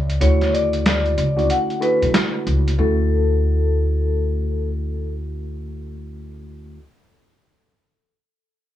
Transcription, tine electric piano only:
0.20 C#3 D3 A3 E4 F#4
1.36 D3 A3 C#4 E4 F#4
1.80 D3 A3 C#4 E4 F#4
2.78 A3 C#4 E4 F#4

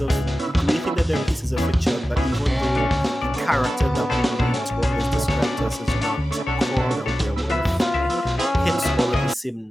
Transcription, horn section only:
3.65 F#3 D4 A4
4.09 F#3 D4 A4
4.39 F#3 D4 A4
6.02 F#3 D4 A4
6.47 F#3 D4 A4
6.76 F#3 D4 A4
8.38 F3 E4 G#4
8.84 F3 E4 G#4
9.15 F3 E4 G#4

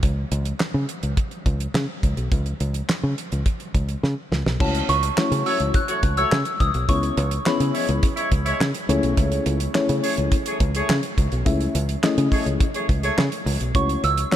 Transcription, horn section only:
5.46 A3 F#4 C#5
5.88 A3 F#4 C#5
6.17 A3 F#4 C#5
7.74 G#3 E4 C#5
8.17 G#3 E4 C#5
8.45 G#3 E4 C#5
10.04 A3 G#4 C#5
10.46 A3 G#4 C#5
10.75 A3 G#4 C#5
12.32 A3 G#4 C#5
12.74 A3 G#4 C#5
13.03 A3 G#4 C#5

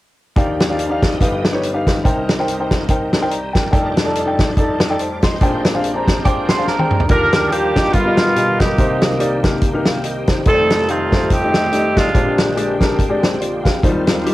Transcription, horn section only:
7.10 D4 G4 A#4
7.50 A#3 D4 G4
7.92 A#3 B3 F4
8.59 A#3 D#4 G4
10.47 C4 D#4 A4
10.89 A3 C4 F4
11.31 C4 D#4 G4
11.97 G#3 D4 F4

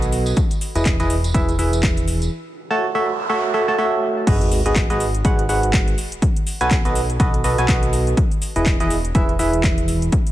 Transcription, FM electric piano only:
Already playing: B3 F#4 A4 B4 D#5
0.75 E3 E4 G#4 B4 D#5
1.00 E3 E4 G#4 B4 D#5
1.34 E3 E4 G#4 B4 E5
1.59 E3 E4 G#4 B4 E5
2.71 A3 F#4 A4 C#5 A5
2.95 A3 F#4 A4 C#5 E5
3.30 A3 F#4 A4 C#5 E5
3.54 A3 F#4 A4 C#5 E5
3.68 A3 F#4 A4 C#5 A5
3.78 A3 F#4 A4 C#5 E5
4.27 G#3 F#4 G#4 B4 D#5
4.66 G#3 F#4 G#4 B4 D#5
4.90 G#3 F#4 G#4 B4 D#5
5.25 G#3 F#4 G#4 B4 F#5
5.49 G#3 F#4 G#4 B4 F#5
6.61 B3 F#4 A4 B4 G#5
6.85 B3 F#4 A4 B4 D#5
7.20 B3 F#4 A4 B4 D#5
7.44 B3 F#4 A4 B4 D#5
7.58 B3 F#4 A4 B4 G#5
7.69 B3 F#4 A4 B4 D#5
8.56 E3 E4 G#4 B4 D#5
8.80 E3 E4 G#4 B4 D#5
9.15 E3 E4 G#4 B4 E5
9.39 E3 E4 G#4 B4 E5

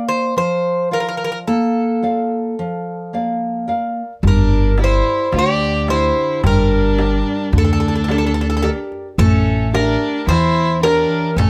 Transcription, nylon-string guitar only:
Already playing: A#3 A#4 D5 F5
0.37 F3
0.91 F4 D5 F5
1.47 A#3
2.03 F4 D5 F5
2.59 F3
3.13 A#3 D5 F5
3.68 A#4 D5 F5
4.23 G3
4.78 G4 A#4 D5
5.34 D3
5.88 G4 A#4 D5
6.44 G3
6.98 G4 A#4 D5
7.54 D3
8.09 G4 A#4 D5
8.63 G4 A#4 D5
9.19 A3
9.73 E4 G4 E5
10.30 E3
10.83 E4 G4 C#5
11.38 A3

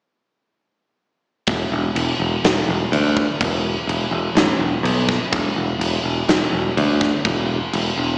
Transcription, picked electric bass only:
1.48 E1
1.72 E1
1.95 E1
2.20 E1
2.44 E1
2.69 E1
2.92 D2
3.41 E1
3.87 E1
4.11 E1
4.35 A1
4.59 E1
4.83 B1
5.32 E1
5.56 E1
5.79 E1
6.04 E1
6.28 E1
6.53 E1
6.77 D2
7.25 E1
7.73 E1
7.98 E1

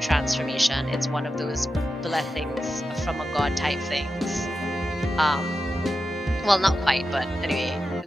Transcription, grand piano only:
Already playing: A#3 C4 D4 F4
0.10 C3 A#3 C4 D#4
0.92 A#3 C4 D4
1.33 A#3 C4 F4
1.75 A#3 C4 D4
2.56 A#3 C4 D#4
3.39 G#3 C4 F4
4.20 G#3 C4 G4
4.61 G#3 C4 G#4
5.02 G#3 C4 F4
5.83 G#3 C4 G#4
6.65 A3 D#4 F4
7.48 A3 D#4 G4
7.90 A3 D#4 F4

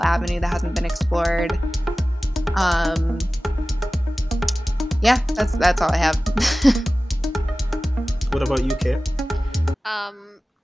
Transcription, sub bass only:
0.28 D#1
0.41 D#1
0.76 D#1
1.25 D#1
1.50 D#1
1.74 D#1
2.23 D#1
2.36 D#1
2.72 D#1
3.20 D#1
3.45 D#1
3.69 D#1
4.18 D#1
4.31 D#1
4.67 D#1
5.16 D#1
5.40 D#1
5.64 D#1
6.13 D#1
6.26 D#1
6.62 D#1
7.11 D#1
7.35 D#1
7.59 D#1
8.08 D#1
8.21 D#1
8.57 D#1
9.06 D#1
9.30 D#1
9.55 D#2

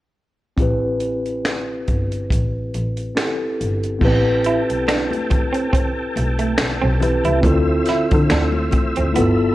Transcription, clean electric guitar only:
4.46 E4
4.88 D4
5.30 muted clean electric guitar stroke
5.53 C4
5.73 C4
6.17 muted clean electric guitar stroke
6.39 A3
6.82 C4
7.03 muted clean electric guitar stroke
7.25 E4
7.89 E4
8.32 D4
8.73 muted clean electric guitar stroke
8.97 C4
9.16 B3

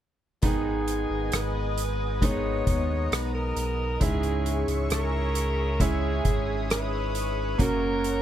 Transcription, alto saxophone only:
0.46 G#4
1.35 B4
2.24 C#5
3.13 B4
3.35 A#4
4.02 G#4
4.91 A#4
5.81 G#4
6.71 B4
7.60 A#4

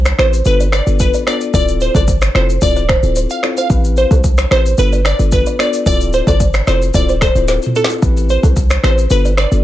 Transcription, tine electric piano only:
0.18 C4 E4 G4 B4
0.45 B3 D4 F4 A4
0.86 B3 D4 F4 A4
1.26 B3 D4 F4 A4
1.53 C4 E4 F4 A4
2.35 C4 E4 F4 A4
2.62 C4 E4 F4 A4
3.03 C4 E4 F4 A4
3.43 C4 E4 F4 A4
3.70 C4 E4 G4 B4
4.51 C4 E4 G4 B4
4.78 B3 D4 F4 A4
5.19 B3 D4 F4 A4
5.59 B3 D4 F4 A4
5.86 C4 E4 F4 A4
6.67 C4 E4 F4 A4
6.94 C4 E4 F4 A4
7.35 C4 E4 F4 A4
7.75 C4 E4 F4 A4
8.02 C4 E4 G4 B4
8.83 C4 E4 G4 B4
9.10 B3 D4 F4 A4
9.51 B3 D4 F4 A4

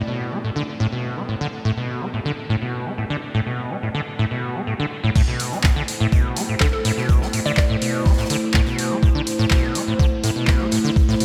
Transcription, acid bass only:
0.07 B2
0.32 A3
0.44 A2
0.56 D3
0.80 A2
0.92 B2
1.17 A3
1.28 A2
1.41 D3
1.65 A2
1.77 B2
2.01 A3
2.13 A2
2.25 D3
2.49 A2
2.62 B2
2.86 A3
2.98 A2
3.10 D3
3.34 A2
3.46 B2
3.70 A3
3.83 A2
3.95 D3
4.19 A2
4.31 B2
4.55 A3
4.67 A2
4.79 D3
5.04 A2
5.16 A2
5.28 B2
5.52 A3
5.64 A2
5.76 D3
6.00 A2
6.12 B2
6.37 A3
6.49 A2
6.61 D3
6.85 A2
6.97 B2
7.21 A3
7.33 A2
7.46 D3
7.70 A2
7.82 B2
8.06 A3
8.18 A2
8.30 D3
8.54 A2
8.67 B2
8.91 A3
9.03 A2
9.15 D3
9.39 A2
9.51 B2
9.75 A3
9.87 A2
9.99 D3
10.24 A2
10.36 B2
10.60 A3
10.72 A2
10.84 D3
11.08 A2
11.20 B2

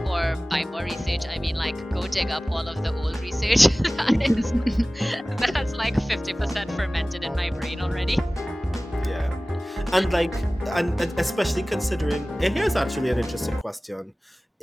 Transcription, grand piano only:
Already playing: D#4 F4 G4 G#4
0.51 G3 D#4 F4 A#4
0.63 F5 A#5
0.80 D#5 G#5
0.91 C5 G5
1.08 C5 F5
1.19 A#4 D#5
1.36 G4 C5
1.64 G#3 C4 G4 A#4
2.20 G#3 C4 G4 C5
2.76 G#3 C4 G4 A4
2.83 A#4
3.32 G#3 C4 G4 A#4
3.43 G#3 C#4 D#4 C5
3.87 G#3 C#4 D#4 A#4
4.43 G#3 C#4 D#4 C5
4.99 G#3 C4 D#4 C5
5.06 C#4
5.56 G#3 C#4 D#4 C5
6.12 F3 C#4 D#4 A#4
6.68 D#3 C#4 D#4 C#5
6.74 F3
7.24 F3 C#4 D#4 A#4
7.80 D#3 C#4 D#4 A#4
7.87 F3
8.36 D#4 F4 G4 G#4
8.92 D#4 F4 G4 G#4
9.48 D#4 F4 G4 G#4
10.04 D#4 F4 G4 G#4
10.60 G#3 C4 G4 A#4
11.17 G#3 C4 G4 C5
11.73 G#3 C4 G4 C5
12.12 G5
12.28 G#3 C4 G4 A#4
12.39 G#3 C#4 D#4 C5 A#5
12.84 G#3 C#4 D#4 F4
13.41 G#3 C#4 D#4 B4
13.48 C5

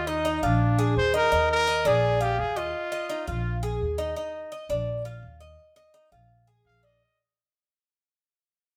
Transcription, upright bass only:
Already playing: D#2
0.42 A#1
0.96 D#2
1.32 D#2
1.85 A#1
2.38 D#2
3.28 A#1
3.81 D#2
4.69 A#1
5.23 D#2
6.12 A#1
6.65 A#1

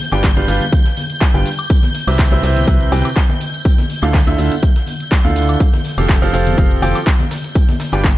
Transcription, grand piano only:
0.12 G3 D4 F4 G4 B4 G5
0.37 G3 D4 F4 G4 B4 F5
0.48 G3 D4 F4 G4 B4 F5
1.34 G3 D4 F4 G4 B4 G5
2.08 C3 C4 E4 G4 B4 E5
2.32 C3 C4 E4 G4 B4 E5
2.43 C3 C4 E4 G4 B4 E5
2.68 C3 C4 E4 G4 B4 E5
2.92 C3 C4 E4 G4 B4 G5
4.03 D3 D4 E4 F4 A4 F5
4.27 D3 D4 E4 F4 A4 E5
4.38 D3 D4 E4 F4 A4 E5
5.25 D3 D4 E4 F4 A4 F5
5.98 F3 C4 F4 G4 A4 F5
6.22 F3 C4 F4 G4 A4 F5
6.33 F3 C4 F4 G4 A4 F5
6.58 F3 C4 F4 G4 A4 F5
6.82 F3 C4 F4 G4 A4 G5
7.93 G3 D4 F4 G4 B4 G5

